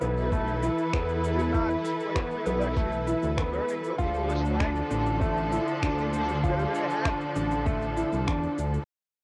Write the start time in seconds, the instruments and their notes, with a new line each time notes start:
Already playing: string section E3 E4 A4 B4
0.01 detuned saw bass B1, grand piano B3, shaker
0.17 shaker
0.32 grand piano A3, kick, shaker
0.47 shaker
0.62 grand piano E4, shaker
0.78 shaker
0.93 detuned saw bass E2, grand piano B3, finger snap, kick, shaker
1.09 shaker
1.24 shaker
1.39 shaker
1.54 grand piano E4, kick, shaker
1.70 shaker
1.85 shaker
2.00 shaker
2.15 grand piano B3, finger snap, kick, shaker
2.31 shaker
2.46 detuned saw bass B1, grand piano B3, shaker
2.61 shaker
2.77 grand piano A3, kick, shaker
2.92 shaker
3.07 grand piano E4, shaker
3.23 detuned saw bass D2, shaker
3.37 grand piano B3, finger snap, kick, shaker
3.53 shaker
3.69 shaker
3.84 shaker
3.98 detuned saw bass D2, string section D3 F3 D4 A4, grand piano F4, kick, shaker
4.14 shaker
4.30 shaker
4.45 shaker
4.60 grand piano D4, finger snap, kick, shaker
4.76 shaker
4.91 detuned saw bass A1, grand piano D4, shaker
5.06 shaker
5.21 grand piano A3, kick, shaker
5.37 shaker
5.52 grand piano E4, shaker
5.68 shaker
5.82 detuned saw bass D2, grand piano D4, finger snap, kick, shaker
5.99 shaker
6.14 shaker
6.29 shaker
6.44 grand piano F4, kick, shaker
6.59 shaker
6.75 shaker
6.90 shaker
7.05 grand piano D4, finger snap, kick, shaker
7.21 shaker
7.36 detuned saw bass A1, grand piano D4, shaker
7.51 shaker
7.66 grand piano A3, kick, shaker
7.82 shaker
7.97 grand piano E4, shaker
8.13 detuned saw bass C2, shaker
8.27 detuned saw bass E2, grand piano D4, finger snap, kick, shaker
8.43 shaker
8.58 detuned saw bass D2, shaker
8.74 shaker